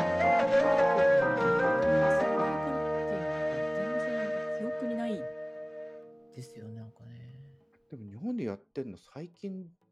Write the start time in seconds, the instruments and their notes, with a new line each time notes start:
Already playing: hammered dulcimer F3
0.00 upright bass F2, ney D#5
0.21 hammered dulcimer F3 A#3 C#4 F4 A#4, ney F5
0.40 upright bass A#1, ney C#5
0.47 ney C#5
0.60 hammered dulcimer F3 A#3 C#4 F4 A#4, ney D#5
0.79 hammered dulcimer F3 A#3 C#4 F4 A#4, ney C#5
0.96 upright bass D#2, ney C#5
1.19 hammered dulcimer G3 A#3 D#4 G4, ney C5
1.23 hammered dulcimer A#4
1.38 upright bass A#1, ney A#4
1.59 hammered dulcimer G3 A#3 D#4, ney C5
1.64 hammered dulcimer G4 A#4
1.79 upright bass D#2, ney C#5
2.01 hammered dulcimer G3 A#3 D#4 G4 A#4
2.20 hammered dulcimer G3 A#3 D#4 G4 A#4, ney D#5
2.34 hammered dulcimer A#3 D#4
2.38 upright bass D#2, hammered dulcimer G4 A#4, ney D#5